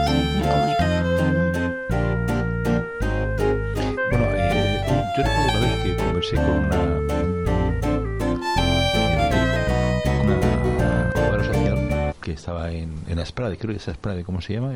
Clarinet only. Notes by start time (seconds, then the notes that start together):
Already playing: A4
0.80 C5
1.91 A#4
3.02 C5
3.39 A#4
3.75 G#4
3.98 C5
4.11 D5
5.23 C#5
5.61 A4
6.35 C5
6.72 A4
7.47 G4
7.69 A#4
7.82 A4
8.05 G4
8.20 F4
8.57 D5
9.31 C5
9.68 B4
10.06 B4
10.79 C5
11.53 D5
11.89 D5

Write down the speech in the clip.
Sí, la comunicación. Claro. Mm. Bueno, eh, yo recuerdo una vez que conversé con una, mm, yo lo diré, una trabajadora social que estaba en, en Asprade, creo que es Asprade, ¿cómo se llama?